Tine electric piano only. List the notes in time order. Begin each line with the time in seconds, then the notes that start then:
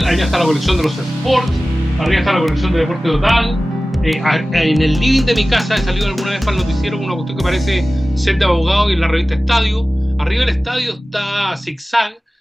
0.00 C3 E3 G3 B3 D4
1.45 C3 E3 G3 B3
1.50 E4
2.04 E3 G3 B3 C4
2.08 D4
3.27 C3 F3 G3 G#3
3.31 C4
3.92 C3 F3 G3 G#3
3.97 C4
4.51 C3 F3 G3 G#3
4.55 C4
6.49 C3
6.53 E3
6.58 G3
6.63 B3
6.67 D4
7.32 C3
7.36 E3
7.41 G3
7.45 B3
7.50 D4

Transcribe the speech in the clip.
Allá está la colección de los sports. Arriba está la colección de deporte total. Eh, en el living de mi casa he salido alguna vez para el noticiero una cuestión que parece ser de abogado y en la revista Estadio. Arriba del estadio está Zigzag,